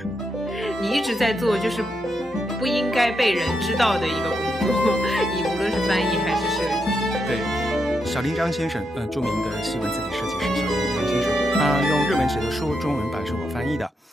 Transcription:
<<
  \new Staff \with { instrumentName = "Violin" } { \time 2/4 \key c \major \tempo 4 = 105 r16 e''16 d''16 f''16 e''8 g''16 b''16 | a''8 f''8 a'8 b'16 c''16 | d''16 e''16 d''8 e''8 g''16 b''16 | a''8 g''8 e''8 g''8 |
\key a \minor c'''4 a''8 g''8 | b''8 a''8 gis''16 a''16 b''16 gis''16 | a''8 g''16 e''16 f''8 d''8 | b'4. r8 |
c'''8 f'''8 e'''8 d'''8 | cis'''8 b''8 d'''4 | e'''8 a'''8 g'''8 f'''8 | c'''4 r4 | }
  \new Staff \with { instrumentName = "Violin" } { \time 2/4 \key c \major r16 e'16 d'16 f'16 e'8 g'16 b'16 | a'8 f'8 a8 b16 c'16 | d'16 e'16 d'8 e'8 g'16 b'16 | a'8 g'8 e'8 g'8 |
\key a \minor c''4 a'8 g'8 | b'8 a'8 gis'16 a'16 b'16 gis'16 | a'8 g'16 e'16 f'8 d'8 | b4. r8 |
c''8 f''8 e''8 d''8 | cis''8 b'8 d''4 | e''8 a''8 g''8 f''8 | c''4 r4 | }
  \new Staff \with { instrumentName = "Cello" } { \time 2/4 \key c \major r4 g'4 | a'4 f'4 | g'2~ | g'4 g'4 |
\key a \minor e'8 e'4.~ | e'2 | a'2 | gis'4. r8 |
e'2 | gis'4 fis'8 g'8~ | g'4 f'4 | e'4 gis'8 b'8 | }
  \new Staff \with { instrumentName = "Grand piano" } { \time 2/4 \key c \major c,16 g16 c''16 g'16 c'''16 g'16 c''16 c'16 | c,16 f16 c''16 f'16 c'''16 f'16 c''16 c'16 | c,16 g16 c''16 g'16 c'''16 g'16 c''16 c'16 | e,16 g16 c''16 g'16 c'''16 g'16 c''16 c'16 |
\key a \minor c,16 g16 c''16 g'16 c'''16 g'16 c''16 e'16 | b,,16 gis16 d''16 gis'16 d'''16 gis'16 d''16 e'16 | c,16 a16 c''16 a'16 d,16 b16 b'16 f'16 | e,16 b16 gis'16 b'16 gis''16 b'16 gis'16 e'16 |
a,,16 e'16 a'16 c'16 d'16 c'16 a'16 c'16 | b,,16 d'16 gis'16 b16 cis'16 b16 gis'16 b16 | c,16 c'16 a'16 a16 d,16 f'16 a'16 a16 | e,16 e'16 a'16 a16 e,16 e'16 gis'16 b16 | }
>>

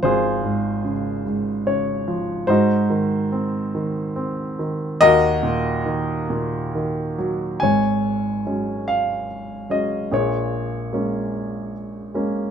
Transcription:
<<
  \new Staff \with { instrumentName = "Grand piano" } { \time 6/8 \key aes \mixolydian \tempo 4. = 49 << { c''4 r4 des''4 | c''2. | ees''2~ ees''8 r8 | aes''4 r8 f''4 ees''8 |
des''2 r4 | } \\ { <f' aes'>4. r4. | <ees' ges'>2. | <ges' bes'>2~ <ges' bes'>8 r8 | des''4. r4. |
aes'2 r4 | } >> }
  \new Staff \with { instrumentName = "Grand piano" } { \clef bass \time 6/8 \key aes \mixolydian <aes,, aes, des f>8 aes,8 des8 aes,8 des8 f8 | aes,8 ees8 c'8 ees8 c'8 ees8 | ees,8 bes,8 ees8 bes,8 ees8 ges8 | <aes,, aes,>4 <ges aes des'>4 r8 <ges aes des'>8 |
<bes,, bes,>4 <aes bes des'>4 r8 <aes bes des'>8 | }
>>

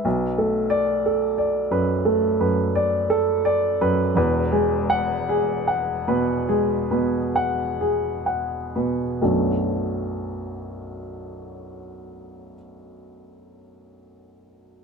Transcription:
<<
  \new Staff \with { instrumentName = "Upright piano" } { \time 4/4 \key e \mixolydian \tempo 4 = 48 \tuplet 3/2 { b'8 a'4 a'8 d''8 b'8 a'8 b'8 d''8 a'8 d''8 b'8 } | \tuplet 3/2 { b'8 gis'4 gis'8 fis''8 b'8 gis'8 b'8 fis''8 gis'8 fis''8 b'8 } | r1 | }
  \new Staff \with { instrumentName = "Upright piano" } { \clef bass \time 4/4 \key e \mixolydian << { \tuplet 3/2 { r4 d''8 } r2. | \tuplet 3/2 { r4 fis''8 } r2. | <b,, fis, fis a b d'>1 | } \\ { \tuplet 3/2 { b,,8 a4 r4 fis,8 a8 fis,4 r4 fis,8 } | \tuplet 3/2 { <e,, e,>8 gis4 r4 b,8 gis8 b,4 r4 b,8 } | r1 | } >> }
>>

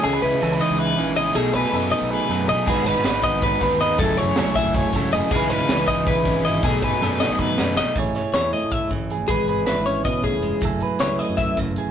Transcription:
<<
  \new Staff \with { instrumentName = "Clean electric guitar" } { \time 7/8 \key cis \minor \tempo 4 = 159 gis'8 b'4 dis''8 b'4 dis''8 | gis'8 b'4 dis''8 b'4 dis''8 | gis'8 b'4 dis''8 b'4 dis''8 | a'8 cis''4 e''8 cis''4 dis''8 |
gis'8 b'4 dis''8 b'4 dis''8 | gis'8 b'4 dis''8 b'4 dis''8 | r4 cis''8 dis''8 e''8 r4 | gis'4 b'8 cis''8 dis''8 gis'4 |
r4 cis''8 dis''8 e''8 r4 | }
  \new Staff \with { instrumentName = "Clean electric guitar" } { \time 7/8 \key cis \minor << { a'16 b'16 e'8 a'16 b'16 dis'8 e'4 e'8 | a'8 gis'8 a'8 dis'8 gis'8 a'8 gis'8 | <dis' fis' b'>8 b'8 b'8 fis'8 b'8 b'8 b'8 | <a e' gis' a'>8 gis'8 a'8 e'8 gis'8 a'8 gis'8 |
<e dis' e' b'>8 e'8 b'8 dis'8 e'4 e'8 | a'8 gis'8 a'8 dis'2 | <a e' gis' cis''>8 cis''8 e'2 gis'8 | b'8 b'8 e'2~ e'8 |
<a e' gis' a'>8 b'8 e'2 gis'8 | } \\ { cis4 e4. cis4 | b,4 b4. fis4 | gis4 dis'4. dis4 | fis4 a4. cis4 |
cis4 e4. cis4 | b,4 b4 dis8 cis8 b,8 | a,4. a4 e4 | gis4. cis'8 b8 a8 gis8 |
fis4. a4 cis4 | } >> }
  \new Staff \with { instrumentName = "Overdriven electric guitar" } { \clef bass \time 7/8 \key cis \minor <cis e gis cis'>8 <e gis cis'>8 <cis e gis cis'>8 <e gis cis'>4 <e gis cis'>8 <cis e gis cis'>8 | <b, fis a dis'>8 <fis a dis'>8 <b, fis a dis'>8 <fis a dis'>4 <fis a dis'>8 <b, fis a dis'>8 | <gis, dis gis b dis'>8 <gis b dis'>8 <gis, dis gis b dis'>8 <gis b dis'>4 <gis b dis'>8 <dis gis b dis'>8 | <fis, cis fis a cis'>8 <fis a cis'>8 <fis, cis fis a cis'>8 <fis a cis'>4 <fis a cis'>8 <cis fis a cis'>8 |
<cis e gis cis'>8 <e gis cis'>8 <cis e gis cis'>8 <e gis cis'>4 <e gis cis'>8 <cis e gis cis'>8 | <b, fis a dis'>8 <fis a dis'>8 <b, fis a dis'>8 <fis a dis'>4 <fis a dis'>8 <b, fis a dis'>8 | r2. r8 | r2. r8 |
r2. r8 | }
  \new Staff \with { instrumentName = "Fingered electric bass" } { \clef bass \time 7/8 \key cis \minor cis,8 cis,16 cis16 cis,8 r16 cis,8. bes,,4 | b,,8 b,,16 b,16 fis,8 r16 b,,8 r16 fis,8 b,,16 r16 | gis,,8 gis,,16 gis,16 gis,,8 r16 gis,,8. dis,4 | fis,,8 fis,,16 fis,16 cis,8 r16 fis,,8 r16 cis,8 fis,,16 r16 |
cis,8 cis,16 cis16 cis,8 r16 cis,8. gis,,4 | b,,8 b,,16 b,16 fis,8 r16 b,,8 r16 fis,8 b,,16 r16 | a,,8 r8 e,8 r16 a,8. a,,8 r16 a,,16 | gis,,8 gis,,8. gis,,8. b,8. f,,8 r16 |
fis,,8 r8 cis,8 r16 fis,8. fis,,8 r16 e,,16 | }
  \new DrumStaff \with { instrumentName = "Drums" } \drummode { \time 7/8 r4 r4 r4. | r4 r4 r4. | <cymc bd>8 hh8 <hh sn>8 <hh bd>8 <hh bd sn>8 <hh bd sn>8 <hh sn>8 | <hh bd>8 hh8 <hh sn>8 <hh bd>8 <hh bd>8 <hh bd>8 hh8 |
<cymc bd>8 hh8 <hh sn>8 <hh bd>8 <hh bd>8 <hh bd>8 <hh sn>8 | <hh bd>8 bd8 sn8 sn8 bd8 sn8 sn8 | <hh bd>8 <hh sn>8 <hh sn>8 hh8 <hh bd>8 <hh bd>8 hh8 | <hh bd>8 hh8 <hh sn>8 hh8 <hh bd>8 <hh bd sn>8 hh8 |
<hh bd>8 hh8 <hh sn>8 hh8 <hh bd sn>8 <hh bd sn>8 hh8 | }
>>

